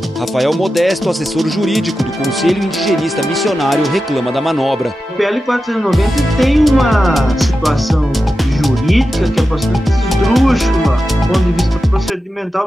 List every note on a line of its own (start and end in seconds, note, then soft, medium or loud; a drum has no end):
0.00 5.89 A3 medium
0.00 5.89 E4 medium
0.00 1.96 A4 medium
0.00 5.89 C5 medium
0.00 mid tom medium
0.00 riser medium
0.00 shekere medium
0.15 0.19 E4 loud
0.15 shekere soft
0.28 0.34 A3 medium
0.28 closed hi-hat loud
0.40 shekere medium
0.52 0.56 E4 loud
0.52 mid tom medium
0.52 shekere medium
0.65 0.71 A3 medium
0.65 shekere soft
0.77 closed hi-hat medium
0.89 0.93 E4 loud
0.89 shekere medium
1.01 1.08 A3 medium
1.01 mid tom medium
1.01 shekere medium
1.15 shekere soft
1.26 1.30 E4 loud
1.26 closed hi-hat loud
1.39 1.45 A3 medium
1.39 shekere medium
1.51 mid tom medium
1.51 shekere medium
1.63 1.67 E4 loud
1.63 shekere soft
1.75 1.81 A3 medium
1.75 closed hi-hat medium
1.75 mid tom medium
1.88 shekere medium
1.99 2.64 G3 medium
1.99 2.04 E4 medium
1.99 2.64 G4 loud
1.99 5.89 A4 medium
1.99 2.64 G5 medium
1.99 kick loud
1.99 mid tom medium
1.99 shekere medium
2.12 2.18 A3 medium
2.12 shekere soft
2.24 closed hi-hat loud
2.24 mid tom medium
2.37 2.41 E4 medium
2.37 shekere medium
2.49 2.55 A3 medium
2.49 kick loud
2.49 mid tom medium
2.49 shekere medium
2.61 shekere soft
2.74 2.96 E3 medium
2.74 2.77 E4 medium
2.74 2.96 E4 medium
2.74 2.96 E5 medium
2.74 closed hi-hat loud
2.74 mid tom medium
2.86 2.92 A3 medium
2.86 shekere medium
2.98 3.62 G3 medium
2.98 3.02 E4 loud
2.98 3.62 G4 loud
2.98 3.62 G5 medium
2.98 kick loud
2.98 mid tom medium
2.98 shekere medium
3.11 3.17 A3 medium
3.11 shekere soft
3.23 closed hi-hat loud
3.23 mid tom medium
3.35 3.39 E4 loud
3.35 shekere medium
3.47 3.54 A3 medium
3.47 kick loud
3.47 mid tom medium
3.47 shekere medium
3.60 shekere soft
3.72 3.95 E3 medium
3.72 3.95 E4 medium
3.72 3.76 E4 loud
3.72 3.94 E5 medium
3.72 closed hi-hat loud
3.72 mid tom medium
3.84 3.90 A3 medium
3.84 mid tom medium
3.84 shekere medium
5.93 6.57 E3 medium
5.93 12.10 A3 medium
5.93 6.00 A3 medium
5.93 12.10 C4 medium
5.93 6.57 E4 loud
5.93 6.57 E5 loud
5.93 kick loud
5.93 crash loud
5.93 impact medium
5.93 shekere medium
6.06 mid tom medium
6.06 low woodblock medium
6.18 6.34 A1 loud
6.18 6.22 E4 loud
6.18 closed hi-hat loud
6.18 shekere medium
6.30 6.36 A3 medium
6.30 shekere soft
6.42 kick loud
6.42 snare loud
6.42 mid tom medium
6.42 low woodblock soft
6.42 shekere soft
6.55 6.63 E2 loud
6.55 6.59 E4 loud
6.55 shekere soft
6.67 6.84 A1 loud
6.67 7.56 C3 medium
6.67 6.73 A3 medium
6.67 7.56 C4 loud
6.67 7.56 C5 medium
6.67 closed hi-hat loud
6.67 shekere medium
6.79 mid tom loud
6.79 low woodblock medium
6.79 shekere soft
6.92 6.95 E4 loud
6.92 kick loud
6.92 shekere soft
7.04 7.10 A3 medium
7.04 shekere soft
7.16 7.33 A1 loud
7.16 closed hi-hat loud
7.16 mid tom loud
7.16 low woodblock medium
7.16 shekere medium
7.29 7.32 E4 loud
7.29 shekere soft
7.41 7.47 A3 medium
7.41 kick loud
7.41 snare loud
7.41 shekere soft
7.53 mid tom medium
7.53 low woodblock soft
7.65 7.82 A1 medium
7.65 7.69 E4 loud
7.65 closed hi-hat loud
7.65 shekere loud
7.78 7.84 A3 medium
7.78 shekere soft
7.90 kick loud
7.90 mid tom medium
7.90 low woodblock soft
7.90 shekere medium
8.02 8.06 E4 loud
8.15 8.31 A1 loud
8.15 8.21 A3 medium
8.15 closed hi-hat loud
8.15 shekere medium
8.27 mid tom medium
8.27 low woodblock medium
8.27 shekere soft
8.39 8.43 E4 loud
8.39 kick loud
8.39 snare loud
8.39 shekere medium
8.51 8.60 E2 loud
8.51 8.58 A3 medium
8.51 shekere soft
8.64 8.80 A1 loud
8.64 closed hi-hat loud
8.64 mid tom medium
8.64 low woodblock medium
8.64 shekere loud
8.76 8.80 E4 loud
8.76 shekere soft
8.88 8.95 A3 medium
8.88 kick loud
8.88 shekere medium
9.01 mid tom medium
9.01 low woodblock soft
9.01 shekere soft
9.13 9.29 A1 medium
9.13 9.17 E4 loud
9.13 closed hi-hat loud
9.13 shekere medium
9.25 9.32 A3 medium
9.25 shekere soft
9.38 kick loud
9.38 snare loud
9.38 mid tom medium
9.38 low woodblock soft
9.38 shekere medium
9.50 9.54 E4 loud
9.62 9.79 A1 medium
9.62 9.68 A3 medium
9.62 closed hi-hat loud
9.62 shekere medium
9.75 mid tom medium
9.75 low woodblock medium
9.75 shekere soft
9.86 10.51 G3 medium
9.86 9.90 E4 loud
9.86 10.51 G4 loud
9.86 10.51 G5 loud
9.86 kick loud
9.86 shekere medium
9.99 10.05 A3 medium
10.11 10.28 A1 loud
10.11 closed hi-hat loud
10.11 mid tom medium
10.11 low woodblock medium
10.11 shekere loud
10.24 10.27 E4 loud
10.24 shekere soft
10.36 10.42 A3 medium
10.36 kick loud
10.36 snare loud
10.36 shekere medium
10.48 10.56 E2 loud
10.48 mid tom medium
10.48 low woodblock medium
10.48 shekere soft
10.60 10.77 A1 loud
10.60 11.49 E3 medium
10.60 11.49 E4 loud
10.60 10.64 E4 loud
10.60 11.49 E5 loud
10.60 closed hi-hat loud
10.60 shekere medium
10.73 10.79 A3 medium
10.73 shekere soft
10.85 kick loud
10.85 mid tom medium
10.85 low woodblock medium
10.85 shekere medium
10.98 11.01 E4 loud
10.98 shekere soft
11.09 11.26 A1 loud
11.09 11.16 A3 medium
11.09 closed hi-hat loud
11.09 shekere loud
11.22 mid tom medium
11.22 low woodblock medium
11.22 shekere soft
11.34 11.38 E4 loud
11.34 kick loud
11.34 snare loud
11.34 shekere medium
11.47 11.53 A3 medium
11.59 11.75 A1 medium
11.59 closed hi-hat loud
11.59 mid tom medium
11.59 low woodblock medium
11.59 shekere loud
11.71 11.75 E4 loud
11.71 shekere soft
11.83 11.90 A3 medium
11.83 kick loud
11.83 shekere medium
11.96 mid tom medium
11.96 low woodblock medium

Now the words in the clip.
Rafael Modesto, assessor jurídico do Conselho Indigenista Missionário, reclama da manobra. O PL 490 tem uma situação jurídica que é bastante esdrúxula, ponto de vista procedimental